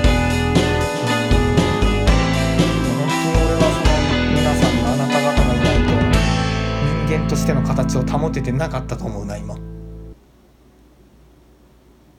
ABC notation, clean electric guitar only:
X:1
M:4/4
L:1/8
Q:1/4=118
K:Am
V:1 name="Clean electric guitar"
[B,D^G] [DG] [B,DG]2 [B,DG] [DG] [B,DG] [DG] | [E,CEG] [CEG] [E,CEG]2 [E,CEG] [CEG] [E,CEG] [B,D^G] | [B,D^G] [DG] [B,DG]2 [B,DG] [DG] [B,DG] [DG] | [E,A,CG]8- |
[E,A,CG]8 |]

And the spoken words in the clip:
うん。もう本当に俺はその皆さんがあなた方がいないと人間としての形を保ててなかったと思うな今。